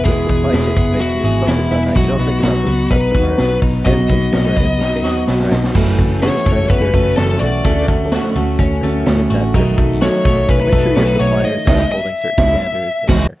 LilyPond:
<<
  \new Staff \with { instrumentName = "Lead electric guitar" } { \time 4/4 \key b \mixolydian \tempo 4 = 126 gis'4. gis'8 fis'4 e'8. r16 | fis'4 fis'4 b'4. r8 | dis''2. r4 | r4 cis''4 b'4 a'8 d''8~ |
d''8 r2. r8 | r4 cis''4 b'4. cis''8 | dis''4 e''2~ e''8 fis'8 | }
  \new Staff \with { instrumentName = "Clean electric guitar" } { \time 4/4 \key b \mixolydian <e b e' gis'>8 b8 e'8 b8 e'8 gis'8 b8 e'8 | fis8 b8 dis'8 b8 dis'8 fis'8 b8 dis'8 | fis8 b8 cis'16 dis'16 b8 dis'8 fis'8 b8 dis'8 | e8 a8 fis'8 a8 b16 cis'16 a8 cis'8 fis'8 |
a8 a8 fis'8 a8 cis'8 a8 cis'8 fis'8 | dis8 a8 fis'8 a8 cis'16 dis'16 a8 cis'16 dis'16 fis'8 | r1 | }
  \new Staff \with { instrumentName = "Steel-string acoustic guitar" } { \time 4/4 \key b \mixolydian <e, b, e gis b e'>4 <e gis b e'>4. <e gis b e'>8 <e gis b e'>8 <e gis b e'>8 | <b, fis b dis' fis'>8 <b dis' fis'>8 <fis b dis' fis'>4. <b dis' fis'>8 <fis b dis' fis'>4 | <b, fis b dis' fis'>8 <b dis' fis'>8 <fis b dis' fis'>4. <b dis' fis'>8 <fis b dis' fis'>8 <b dis' fis'>8 | <fis, cis e a cis' fis'>8 <e a cis' fis'>8 <e a cis' fis'>8 <e a cis' fis'>4 <e a cis' fis'>8 <e a cis' fis'>4 |
<d a cis' fis'>8 <a cis' fis'>8 <d a cis' fis'>8 <a cis' fis'>4 <a cis' fis'>8 <d a cis' fis'>4 | <b, fis a dis' fis'>8 <a dis' fis'>8 <fis a dis' fis'>8 <a dis' fis'>4 <a dis' fis'>8 <fis a dis' fis'>4 | r8 <gis dis' e'>8 r4 <gis dis' e'>8 r4 <e gis dis' e'>8 | }
  \new Staff \with { instrumentName = "Picked electric bass" } { \clef bass \time 4/4 \key b \mixolydian e,,8 e,,8 e,,8 fis,,8 e,,8 gis,,8 e,,8 e,,8 | b,,8 b,,8 b,,8 cis,8 b,,8 dis,8 b,,8 b,,8 | b,,8 b,,8 b,,8 cis,8 b,,8 dis,8 b,,8 b,,8 | fis,,8 fis,,8. r16 fis,,8 fis,,8 fis,,8 fis,,8 b,,8 |
d,8 d,8. r16 d,8 d,8 d,8 d,8 a,,8 | b,,8 b,,8. r16 b,,8 b,,8 b,,8 b,,8 b,,8 | r8 cis,8 r4 cis,8 r4 cis,8 | }
  \new DrumStaff \with { instrumentName = "Drums" } \drummode { \time 4/4 <hh bd>8 <hh bd>8 <hh sn>8 <hh bd>8 hh8 hh8 <hh sn>8 hho8 | <hh bd>8 hh8 <hh sn>8 hh8 <hh bd>8 <hh bd>8 <hh sn>8 <hho bd>8 | <hh bd>8 <hh bd>8 <hh sn>8 <hh bd>8 sn8 sn8 sn16 sn16 sn16 sn16 | <cymc bd>8 <hh bd>8 <hh sn>8 <hh bd>8 <hh bd>8 <hh bd>8 <hh sn>8 hh8 |
<hh bd>8 <hh bd>8 <hh sn>8 hh8 <hh bd>8 hh8 <hh sn>8 hh8 | <hh bd>8 <hh bd>8 <hh sn>8 <hh bd>8 <hh bd>8 <hh bd>8 <hh sn>8 hh8 | r8 <cymc bd sn>8 r4 <bd sn>4 r8 <cymc bd sn>8 | }
>>